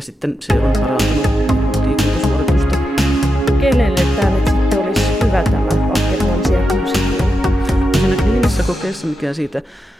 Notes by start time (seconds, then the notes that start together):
0.50 G#1 C4 D#4 G#4, kick, closed hi-hat
0.75 G#3, closed hi-hat
0.99 G#1, snare, closed hi-hat
1.24 G#1 G#4, kick, closed hi-hat
1.49 G#1 G#3, kick, closed hi-hat
1.74 G#1 D#3, closed hi-hat
1.99 G#1, snare, closed hi-hat
2.23 C2 G#3, closed hi-hat
2.48 C#2 F3 C#4 F4 G#4, kick, closed hi-hat
2.73 G#4, closed hi-hat
2.98 C#2 G#3, snare, closed hi-hat
3.23 C#2 F3, closed hi-hat
3.47 C#2 G#4, kick, closed hi-hat
3.72 C#2 G#3, kick, closed hi-hat
3.97 C#2 F3, snare, closed hi-hat
4.22 G#1 C4 D#4 G#4, kick, closed hi-hat
4.47 G#4, kick, closed hi-hat
4.72 G#3, closed hi-hat
4.96 G#1, snare, closed hi-hat
5.21 G#1 G#4, kick, closed hi-hat
5.46 G#1 G#3, kick, closed hi-hat
5.71 G#1 D#3, closed hi-hat
5.95 G#1, snare, closed hi-hat
6.20 F1 G#3, closed hi-hat
6.45 F#1 C#3 C#4 F#4 A#4, kick, closed hi-hat
6.70 F#4, closed hi-hat
6.94 F#1 F#3, snare, closed hi-hat
7.19 F#1 C#3, kick, closed hi-hat
7.44 F#1 F#4, kick, closed hi-hat
7.69 F#1 F#3, kick, closed hi-hat
7.94 F#1 C#3, snare, closed hi-hat
8.19 F#1 F#4, kick, closed hi-hat
8.43 G#1 D#3 G#3 C4 G#4, kick, crash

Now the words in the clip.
sitten se on parantanut niin kuin liikuntasuoritusta. Kenelle tämä nyt sitten olisi hyvä tämä Ackermansia musifiila? No siinä kliinisessä kokeessa, mikä siitä